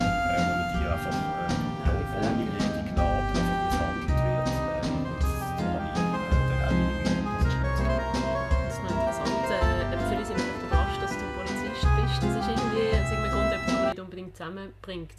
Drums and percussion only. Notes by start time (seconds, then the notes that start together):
0.37 snare, closed hi-hat
0.74 kick, closed hi-hat
1.11 snare, closed hi-hat
1.49 snare, closed hi-hat
1.85 kick, closed hi-hat
2.22 snare, closed hi-hat
2.59 snare, closed hi-hat
2.97 kick, closed hi-hat
3.34 snare, closed hi-hat
3.71 snare, closed hi-hat
4.08 kick, closed hi-hat
4.45 snare, closed hi-hat
4.82 snare, closed hi-hat
5.20 kick, closed hi-hat
5.58 closed hi-hat
5.95 snare, closed hi-hat
6.32 kick, closed hi-hat
6.68 closed hi-hat
7.05 snare, closed hi-hat
7.41 kick, closed hi-hat
7.77 closed hi-hat
8.13 snare, closed hi-hat
8.50 kick, closed hi-hat
8.88 closed hi-hat
9.25 snare, closed hi-hat
9.62 kick, closed hi-hat
10.00 closed hi-hat
10.37 snare, closed hi-hat
10.73 kick, closed hi-hat
11.10 closed hi-hat
11.46 snare, closed hi-hat
11.82 kick, closed hi-hat
12.20 closed hi-hat
12.56 snare, closed hi-hat
12.93 kick, closed hi-hat
13.30 closed hi-hat
13.67 snare, closed hi-hat